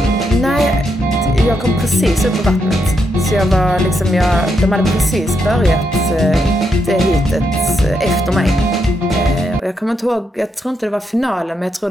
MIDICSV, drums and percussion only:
0, 0, Header, 1, 3, 480
1, 0, Start_track
1, 0, Tempo, 533333
1, 1248, Time_signature, 4, 2, 24, 8
1, 8635, End_track
2, 0, Start_track
2, 0, Title_t, "Shekere"
2, 30, Note_on_c, 9, 82, 65
2, 120, Note_off_c, 9, 82, 0
2, 168, Note_on_c, 9, 82, 27
2, 258, Note_off_c, 9, 82, 0
2, 272, Note_on_c, 9, 82, 82
2, 362, Note_off_c, 9, 82, 0
2, 409, Note_on_c, 9, 82, 29
2, 499, Note_off_c, 9, 82, 0
2, 507, Note_on_c, 9, 82, 64
2, 597, Note_off_c, 9, 82, 0
2, 651, Note_on_c, 9, 82, 26
2, 741, Note_off_c, 9, 82, 0
2, 753, Note_on_c, 9, 82, 85
2, 843, Note_off_c, 9, 82, 0
2, 905, Note_on_c, 9, 82, 28
2, 995, Note_off_c, 9, 82, 0
2, 1007, Note_on_c, 9, 82, 67
2, 1097, Note_off_c, 9, 82, 0
2, 1140, Note_on_c, 9, 82, 27
2, 1230, Note_off_c, 9, 82, 0
2, 1248, Note_on_c, 9, 82, 80
2, 1338, Note_off_c, 9, 82, 0
2, 1381, Note_on_c, 9, 82, 26
2, 1471, Note_off_c, 9, 82, 0
2, 1482, Note_on_c, 9, 82, 62
2, 1572, Note_off_c, 9, 82, 0
2, 1618, Note_on_c, 9, 82, 28
2, 1708, Note_off_c, 9, 82, 0
2, 1728, Note_on_c, 9, 82, 83
2, 1818, Note_off_c, 9, 82, 0
2, 1879, Note_on_c, 9, 82, 27
2, 1969, Note_off_c, 9, 82, 0
2, 1979, Note_on_c, 9, 82, 63
2, 2069, Note_off_c, 9, 82, 0
2, 2109, Note_on_c, 9, 82, 26
2, 2199, Note_off_c, 9, 82, 0
2, 2216, Note_on_c, 9, 82, 82
2, 2306, Note_off_c, 9, 82, 0
2, 2349, Note_on_c, 9, 82, 28
2, 2439, Note_off_c, 9, 82, 0
2, 2449, Note_on_c, 9, 82, 64
2, 2539, Note_off_c, 9, 82, 0
2, 2582, Note_on_c, 9, 82, 28
2, 2672, Note_off_c, 9, 82, 0
2, 2686, Note_on_c, 9, 82, 85
2, 2776, Note_off_c, 9, 82, 0
2, 2830, Note_on_c, 9, 82, 28
2, 2920, Note_off_c, 9, 82, 0
2, 2923, Note_on_c, 9, 82, 65
2, 3013, Note_off_c, 9, 82, 0
2, 3070, Note_on_c, 9, 82, 26
2, 3160, Note_off_c, 9, 82, 0
2, 3170, Note_on_c, 9, 82, 76
2, 3260, Note_off_c, 9, 82, 0
2, 3303, Note_on_c, 9, 82, 27
2, 3393, Note_off_c, 9, 82, 0
2, 3411, Note_on_c, 9, 82, 61
2, 3501, Note_off_c, 9, 82, 0
2, 3554, Note_on_c, 9, 82, 27
2, 3644, Note_off_c, 9, 82, 0
2, 3644, Note_on_c, 9, 82, 83
2, 3734, Note_off_c, 9, 82, 0
2, 3783, Note_on_c, 9, 82, 27
2, 3873, Note_off_c, 9, 82, 0
2, 3876, Note_on_c, 9, 82, 67
2, 3966, Note_off_c, 9, 82, 0
2, 4025, Note_on_c, 9, 82, 27
2, 4115, Note_off_c, 9, 82, 0
2, 4124, Note_on_c, 9, 82, 86
2, 4214, Note_off_c, 9, 82, 0
2, 4267, Note_on_c, 9, 82, 28
2, 4357, Note_off_c, 9, 82, 0
2, 4371, Note_on_c, 9, 82, 68
2, 4461, Note_off_c, 9, 82, 0
2, 4517, Note_on_c, 9, 82, 28
2, 4607, Note_off_c, 9, 82, 0
2, 4612, Note_on_c, 9, 82, 77
2, 4702, Note_off_c, 9, 82, 0
2, 4739, Note_on_c, 9, 82, 27
2, 4829, Note_off_c, 9, 82, 0
2, 4846, Note_on_c, 9, 82, 65
2, 4936, Note_off_c, 9, 82, 0
2, 4971, Note_on_c, 9, 82, 28
2, 5061, Note_off_c, 9, 82, 0
2, 5079, Note_on_c, 9, 82, 80
2, 5169, Note_off_c, 9, 82, 0
2, 5225, Note_on_c, 9, 82, 26
2, 5315, Note_off_c, 9, 82, 0
2, 5327, Note_on_c, 9, 82, 62
2, 5417, Note_off_c, 9, 82, 0
2, 5468, Note_on_c, 9, 82, 29
2, 5558, Note_off_c, 9, 82, 0
2, 5571, Note_on_c, 9, 82, 81
2, 5661, Note_off_c, 9, 82, 0
2, 5712, Note_on_c, 9, 82, 26
2, 5802, Note_off_c, 9, 82, 0
2, 5811, Note_on_c, 9, 82, 66
2, 5901, Note_off_c, 9, 82, 0
2, 5942, Note_on_c, 9, 82, 27
2, 6032, Note_off_c, 9, 82, 0
2, 6061, Note_on_c, 9, 82, 87
2, 6151, Note_off_c, 9, 82, 0
2, 6196, Note_on_c, 9, 82, 27
2, 6286, Note_off_c, 9, 82, 0
2, 6296, Note_on_c, 9, 82, 70
2, 6386, Note_off_c, 9, 82, 0
2, 6426, Note_on_c, 9, 82, 27
2, 6516, Note_off_c, 9, 82, 0
2, 6541, Note_on_c, 9, 82, 79
2, 6631, Note_off_c, 9, 82, 0
2, 6683, Note_on_c, 9, 82, 28
2, 6773, Note_off_c, 9, 82, 0
2, 6775, Note_on_c, 9, 82, 65
2, 6865, Note_off_c, 9, 82, 0
2, 6911, Note_on_c, 9, 82, 28
2, 7001, Note_off_c, 9, 82, 0
2, 7011, Note_on_c, 9, 82, 78
2, 7101, Note_off_c, 9, 82, 0
2, 7156, Note_on_c, 9, 82, 26
2, 7246, Note_off_c, 9, 82, 0
2, 7248, Note_on_c, 9, 82, 61
2, 7338, Note_off_c, 9, 82, 0
2, 7389, Note_on_c, 9, 82, 27
2, 7479, Note_off_c, 9, 82, 0
2, 7484, Note_on_c, 9, 82, 76
2, 7574, Note_off_c, 9, 82, 0
2, 7628, Note_on_c, 9, 82, 27
2, 7718, Note_off_c, 9, 82, 0
2, 7731, Note_on_c, 9, 82, 63
2, 7821, Note_off_c, 9, 82, 0
2, 7864, Note_on_c, 9, 82, 26
2, 7954, Note_off_c, 9, 82, 0
2, 7967, Note_on_c, 9, 82, 79
2, 8057, Note_off_c, 9, 82, 0
2, 8115, Note_on_c, 9, 82, 28
2, 8205, Note_off_c, 9, 82, 0
2, 8214, Note_on_c, 9, 82, 67
2, 8304, Note_off_c, 9, 82, 0
2, 8347, Note_on_c, 9, 82, 26
2, 8437, Note_off_c, 9, 82, 0
2, 8446, Note_on_c, 9, 82, 75
2, 8536, Note_off_c, 9, 82, 0
2, 8579, Note_on_c, 9, 82, 27
2, 8635, Note_off_c, 9, 82, 0
2, 8635, End_track
3, 0, Start_track
3, 0, Title_t, "Drums"
3, 39, Note_on_c, 9, 46, 58
3, 40, Note_on_c, 9, 36, 62
3, 47, Note_on_c, 9, 64, 77
3, 129, Note_off_c, 9, 46, 0
3, 130, Note_off_c, 9, 36, 0
3, 137, Note_off_c, 9, 64, 0
3, 178, Note_on_c, 9, 42, 46
3, 181, Note_on_c, 9, 38, 67
3, 193, Note_on_c, 9, 63, 75
3, 268, Note_off_c, 9, 42, 0
3, 271, Note_off_c, 9, 38, 0
3, 282, Note_on_c, 9, 36, 67
3, 283, Note_off_c, 9, 63, 0
3, 284, Note_on_c, 9, 42, 70
3, 286, Note_on_c, 9, 75, 61
3, 300, Note_on_c, 9, 63, 30
3, 372, Note_off_c, 9, 36, 0
3, 374, Note_off_c, 9, 42, 0
3, 376, Note_off_c, 9, 75, 0
3, 390, Note_off_c, 9, 63, 0
3, 526, Note_on_c, 9, 42, 47
3, 530, Note_on_c, 9, 38, 68
3, 535, Note_on_c, 9, 63, 88
3, 535, Note_on_c, 9, 64, 66
3, 616, Note_off_c, 9, 42, 0
3, 620, Note_off_c, 9, 38, 0
3, 625, Note_off_c, 9, 63, 0
3, 625, Note_off_c, 9, 64, 0
3, 657, Note_on_c, 9, 75, 65
3, 659, Note_on_c, 9, 36, 61
3, 747, Note_off_c, 9, 75, 0
3, 749, Note_off_c, 9, 36, 0
3, 769, Note_on_c, 9, 42, 66
3, 771, Note_on_c, 9, 63, 82
3, 771, Note_on_c, 9, 64, 71
3, 772, Note_on_c, 9, 38, 26
3, 859, Note_off_c, 9, 42, 0
3, 861, Note_off_c, 9, 63, 0
3, 861, Note_off_c, 9, 64, 0
3, 862, Note_off_c, 9, 38, 0
3, 907, Note_on_c, 9, 63, 62
3, 997, Note_off_c, 9, 63, 0
3, 1000, Note_on_c, 9, 42, 49
3, 1004, Note_on_c, 9, 75, 63
3, 1008, Note_on_c, 9, 64, 72
3, 1090, Note_off_c, 9, 42, 0
3, 1094, Note_off_c, 9, 75, 0
3, 1098, Note_off_c, 9, 64, 0
3, 1241, Note_on_c, 9, 36, 86
3, 1242, Note_on_c, 9, 42, 66
3, 1250, Note_on_c, 9, 63, 32
3, 1331, Note_off_c, 9, 36, 0
3, 1332, Note_off_c, 9, 42, 0
3, 1340, Note_off_c, 9, 63, 0
3, 1474, Note_on_c, 9, 42, 49
3, 1488, Note_on_c, 9, 63, 89
3, 1489, Note_on_c, 9, 75, 62
3, 1564, Note_off_c, 9, 42, 0
3, 1578, Note_off_c, 9, 63, 0
3, 1579, Note_off_c, 9, 75, 0
3, 1608, Note_on_c, 9, 42, 46
3, 1612, Note_on_c, 9, 38, 24
3, 1698, Note_off_c, 9, 42, 0
3, 1702, Note_off_c, 9, 38, 0
3, 1717, Note_on_c, 9, 42, 67
3, 1720, Note_on_c, 9, 63, 30
3, 1807, Note_off_c, 9, 42, 0
3, 1810, Note_off_c, 9, 63, 0
3, 1852, Note_on_c, 9, 38, 64
3, 1855, Note_on_c, 9, 36, 65
3, 1856, Note_on_c, 9, 75, 60
3, 1942, Note_off_c, 9, 38, 0
3, 1945, Note_off_c, 9, 36, 0
3, 1946, Note_off_c, 9, 75, 0
3, 1955, Note_on_c, 9, 46, 62
3, 1959, Note_on_c, 9, 36, 61
3, 1963, Note_on_c, 9, 64, 75
3, 2045, Note_off_c, 9, 46, 0
3, 2049, Note_off_c, 9, 36, 0
3, 2053, Note_off_c, 9, 64, 0
3, 2095, Note_on_c, 9, 42, 42
3, 2099, Note_on_c, 9, 38, 59
3, 2100, Note_on_c, 9, 63, 73
3, 2185, Note_off_c, 9, 42, 0
3, 2189, Note_off_c, 9, 38, 0
3, 2190, Note_off_c, 9, 63, 0
3, 2196, Note_on_c, 9, 42, 61
3, 2200, Note_on_c, 9, 36, 65
3, 2210, Note_on_c, 9, 63, 29
3, 2214, Note_on_c, 9, 75, 63
3, 2286, Note_off_c, 9, 42, 0
3, 2290, Note_off_c, 9, 36, 0
3, 2300, Note_off_c, 9, 63, 0
3, 2304, Note_off_c, 9, 75, 0
3, 2435, Note_on_c, 9, 42, 45
3, 2439, Note_on_c, 9, 38, 66
3, 2442, Note_on_c, 9, 63, 87
3, 2442, Note_on_c, 9, 64, 66
3, 2525, Note_off_c, 9, 42, 0
3, 2529, Note_off_c, 9, 38, 0
3, 2532, Note_off_c, 9, 63, 0
3, 2532, Note_off_c, 9, 64, 0
3, 2574, Note_on_c, 9, 42, 47
3, 2576, Note_on_c, 9, 36, 64
3, 2589, Note_on_c, 9, 75, 66
3, 2664, Note_off_c, 9, 42, 0
3, 2666, Note_off_c, 9, 36, 0
3, 2677, Note_on_c, 9, 42, 62
3, 2679, Note_off_c, 9, 75, 0
3, 2681, Note_on_c, 9, 36, 63
3, 2688, Note_on_c, 9, 63, 77
3, 2688, Note_on_c, 9, 64, 66
3, 2767, Note_off_c, 9, 42, 0
3, 2771, Note_off_c, 9, 36, 0
3, 2778, Note_off_c, 9, 63, 0
3, 2778, Note_off_c, 9, 64, 0
3, 2835, Note_on_c, 9, 63, 67
3, 2920, Note_on_c, 9, 42, 46
3, 2925, Note_off_c, 9, 63, 0
3, 2937, Note_on_c, 9, 64, 71
3, 2937, Note_on_c, 9, 75, 62
3, 3010, Note_off_c, 9, 42, 0
3, 3027, Note_off_c, 9, 64, 0
3, 3027, Note_off_c, 9, 75, 0
3, 3053, Note_on_c, 9, 42, 48
3, 3057, Note_on_c, 9, 38, 28
3, 3143, Note_off_c, 9, 42, 0
3, 3147, Note_off_c, 9, 38, 0
3, 3159, Note_on_c, 9, 42, 65
3, 3163, Note_on_c, 9, 36, 89
3, 3179, Note_on_c, 9, 63, 33
3, 3249, Note_off_c, 9, 42, 0
3, 3253, Note_off_c, 9, 36, 0
3, 3269, Note_off_c, 9, 63, 0
3, 3406, Note_on_c, 9, 42, 50
3, 3413, Note_on_c, 9, 63, 84
3, 3413, Note_on_c, 9, 75, 58
3, 3496, Note_off_c, 9, 42, 0
3, 3503, Note_off_c, 9, 63, 0
3, 3503, Note_off_c, 9, 75, 0
3, 3655, Note_on_c, 9, 42, 69
3, 3660, Note_on_c, 9, 63, 32
3, 3745, Note_off_c, 9, 42, 0
3, 3750, Note_off_c, 9, 63, 0
3, 3784, Note_on_c, 9, 36, 60
3, 3792, Note_on_c, 9, 38, 64
3, 3792, Note_on_c, 9, 75, 60
3, 3874, Note_off_c, 9, 36, 0
3, 3882, Note_off_c, 9, 38, 0
3, 3882, Note_off_c, 9, 75, 0
3, 3889, Note_on_c, 9, 36, 66
3, 3895, Note_on_c, 9, 46, 58
3, 3898, Note_on_c, 9, 64, 77
3, 3979, Note_off_c, 9, 36, 0
3, 3985, Note_off_c, 9, 46, 0
3, 3988, Note_off_c, 9, 64, 0
3, 4017, Note_on_c, 9, 42, 48
3, 4021, Note_on_c, 9, 38, 61
3, 4034, Note_on_c, 9, 63, 77
3, 4107, Note_off_c, 9, 42, 0
3, 4111, Note_off_c, 9, 38, 0
3, 4120, Note_on_c, 9, 42, 69
3, 4124, Note_off_c, 9, 63, 0
3, 4124, Note_on_c, 9, 36, 68
3, 4132, Note_on_c, 9, 75, 63
3, 4210, Note_off_c, 9, 42, 0
3, 4214, Note_off_c, 9, 36, 0
3, 4222, Note_off_c, 9, 75, 0
3, 4366, Note_on_c, 9, 42, 51
3, 4370, Note_on_c, 9, 38, 63
3, 4370, Note_on_c, 9, 63, 89
3, 4370, Note_on_c, 9, 64, 68
3, 4456, Note_off_c, 9, 42, 0
3, 4460, Note_off_c, 9, 38, 0
3, 4460, Note_off_c, 9, 63, 0
3, 4460, Note_off_c, 9, 64, 0
3, 4500, Note_on_c, 9, 36, 63
3, 4504, Note_on_c, 9, 75, 65
3, 4590, Note_off_c, 9, 36, 0
3, 4594, Note_off_c, 9, 75, 0
3, 4604, Note_on_c, 9, 42, 65
3, 4607, Note_on_c, 9, 63, 82
3, 4607, Note_on_c, 9, 64, 66
3, 4694, Note_off_c, 9, 42, 0
3, 4697, Note_off_c, 9, 63, 0
3, 4697, Note_off_c, 9, 64, 0
3, 4850, Note_on_c, 9, 42, 51
3, 4855, Note_on_c, 9, 75, 61
3, 4862, Note_on_c, 9, 64, 71
3, 4940, Note_off_c, 9, 42, 0
3, 4945, Note_off_c, 9, 75, 0
3, 4952, Note_off_c, 9, 64, 0
3, 5088, Note_on_c, 9, 36, 88
3, 5089, Note_on_c, 9, 42, 70
3, 5110, Note_on_c, 9, 63, 33
3, 5178, Note_off_c, 9, 36, 0
3, 5179, Note_off_c, 9, 42, 0
3, 5200, Note_off_c, 9, 63, 0
3, 5327, Note_on_c, 9, 75, 62
3, 5336, Note_on_c, 9, 42, 53
3, 5340, Note_on_c, 9, 38, 28
3, 5342, Note_on_c, 9, 63, 86
3, 5417, Note_off_c, 9, 75, 0
3, 5426, Note_off_c, 9, 42, 0
3, 5430, Note_off_c, 9, 38, 0
3, 5432, Note_off_c, 9, 63, 0
3, 5465, Note_on_c, 9, 42, 48
3, 5555, Note_off_c, 9, 42, 0
3, 5567, Note_on_c, 9, 42, 70
3, 5589, Note_on_c, 9, 63, 32
3, 5657, Note_off_c, 9, 42, 0
3, 5679, Note_off_c, 9, 63, 0
3, 5703, Note_on_c, 9, 36, 64
3, 5706, Note_on_c, 9, 75, 57
3, 5713, Note_on_c, 9, 38, 61
3, 5793, Note_off_c, 9, 36, 0
3, 5796, Note_off_c, 9, 75, 0
3, 5803, Note_off_c, 9, 38, 0
3, 5809, Note_on_c, 9, 36, 63
3, 5810, Note_on_c, 9, 46, 63
3, 5816, Note_on_c, 9, 64, 77
3, 5899, Note_off_c, 9, 36, 0
3, 5900, Note_off_c, 9, 46, 0
3, 5906, Note_off_c, 9, 64, 0
3, 5946, Note_on_c, 9, 42, 42
3, 5950, Note_on_c, 9, 38, 65
3, 5955, Note_on_c, 9, 63, 72
3, 6036, Note_off_c, 9, 42, 0
3, 6040, Note_off_c, 9, 38, 0
3, 6045, Note_off_c, 9, 63, 0
3, 6048, Note_on_c, 9, 36, 68
3, 6052, Note_on_c, 9, 42, 60
3, 6052, Note_on_c, 9, 75, 63
3, 6064, Note_on_c, 9, 63, 31
3, 6138, Note_off_c, 9, 36, 0
3, 6142, Note_off_c, 9, 42, 0
3, 6142, Note_off_c, 9, 75, 0
3, 6154, Note_off_c, 9, 63, 0
3, 6290, Note_on_c, 9, 42, 46
3, 6294, Note_on_c, 9, 38, 66
3, 6301, Note_on_c, 9, 63, 86
3, 6301, Note_on_c, 9, 64, 68
3, 6380, Note_off_c, 9, 42, 0
3, 6384, Note_off_c, 9, 38, 0
3, 6391, Note_off_c, 9, 63, 0
3, 6391, Note_off_c, 9, 64, 0
3, 6415, Note_on_c, 9, 75, 65
3, 6422, Note_on_c, 9, 36, 61
3, 6428, Note_on_c, 9, 42, 48
3, 6505, Note_off_c, 9, 75, 0
3, 6512, Note_off_c, 9, 36, 0
3, 6518, Note_off_c, 9, 42, 0
3, 6528, Note_on_c, 9, 36, 58
3, 6529, Note_on_c, 9, 63, 76
3, 6529, Note_on_c, 9, 64, 68
3, 6532, Note_on_c, 9, 42, 64
3, 6618, Note_off_c, 9, 36, 0
3, 6619, Note_off_c, 9, 63, 0
3, 6619, Note_off_c, 9, 64, 0
3, 6622, Note_off_c, 9, 42, 0
3, 6766, Note_on_c, 9, 42, 44
3, 6768, Note_on_c, 9, 75, 59
3, 6776, Note_on_c, 9, 64, 76
3, 6856, Note_off_c, 9, 42, 0
3, 6858, Note_off_c, 9, 75, 0
3, 6866, Note_off_c, 9, 64, 0
3, 6904, Note_on_c, 9, 42, 46
3, 6994, Note_off_c, 9, 42, 0
3, 7006, Note_on_c, 9, 42, 66
3, 7008, Note_on_c, 9, 36, 82
3, 7096, Note_off_c, 9, 42, 0
3, 7098, Note_off_c, 9, 36, 0
3, 7248, Note_on_c, 9, 63, 82
3, 7252, Note_on_c, 9, 75, 59
3, 7255, Note_on_c, 9, 42, 49
3, 7259, Note_on_c, 9, 38, 26
3, 7338, Note_off_c, 9, 63, 0
3, 7342, Note_off_c, 9, 75, 0
3, 7345, Note_off_c, 9, 42, 0
3, 7349, Note_off_c, 9, 38, 0
3, 7488, Note_on_c, 9, 42, 65
3, 7498, Note_on_c, 9, 63, 30
3, 7578, Note_off_c, 9, 42, 0
3, 7588, Note_off_c, 9, 63, 0
3, 7617, Note_on_c, 9, 36, 61
3, 7617, Note_on_c, 9, 38, 60
3, 7626, Note_on_c, 9, 75, 60
3, 7707, Note_off_c, 9, 36, 0
3, 7707, Note_off_c, 9, 38, 0
3, 7716, Note_off_c, 9, 75, 0
3, 7723, Note_on_c, 9, 46, 62
3, 7724, Note_on_c, 9, 36, 65
3, 7730, Note_on_c, 9, 63, 65
3, 7730, Note_on_c, 9, 64, 74
3, 7813, Note_off_c, 9, 46, 0
3, 7814, Note_off_c, 9, 36, 0
3, 7820, Note_off_c, 9, 63, 0
3, 7820, Note_off_c, 9, 64, 0
3, 7848, Note_on_c, 9, 42, 44
3, 7852, Note_on_c, 9, 38, 62
3, 7866, Note_on_c, 9, 63, 77
3, 7938, Note_off_c, 9, 42, 0
3, 7942, Note_off_c, 9, 38, 0
3, 7949, Note_on_c, 9, 42, 64
3, 7956, Note_off_c, 9, 63, 0
3, 7959, Note_on_c, 9, 36, 64
3, 7962, Note_on_c, 9, 63, 30
3, 7966, Note_on_c, 9, 75, 63
3, 8039, Note_off_c, 9, 42, 0
3, 8049, Note_off_c, 9, 36, 0
3, 8052, Note_off_c, 9, 63, 0
3, 8056, Note_off_c, 9, 75, 0
3, 8190, Note_on_c, 9, 42, 47
3, 8193, Note_on_c, 9, 38, 67
3, 8201, Note_on_c, 9, 63, 87
3, 8201, Note_on_c, 9, 64, 66
3, 8280, Note_off_c, 9, 42, 0
3, 8283, Note_off_c, 9, 38, 0
3, 8291, Note_off_c, 9, 63, 0
3, 8291, Note_off_c, 9, 64, 0
3, 8329, Note_on_c, 9, 38, 26
3, 8332, Note_on_c, 9, 36, 63
3, 8338, Note_on_c, 9, 75, 69
3, 8419, Note_off_c, 9, 38, 0
3, 8422, Note_off_c, 9, 36, 0
3, 8428, Note_off_c, 9, 75, 0
3, 8433, Note_on_c, 9, 42, 67
3, 8441, Note_on_c, 9, 63, 79
3, 8441, Note_on_c, 9, 64, 69
3, 8523, Note_off_c, 9, 42, 0
3, 8531, Note_off_c, 9, 63, 0
3, 8531, Note_off_c, 9, 64, 0
3, 8584, Note_on_c, 9, 63, 62
3, 8635, Note_off_c, 9, 63, 0
3, 8635, End_track
0, 0, End_of_file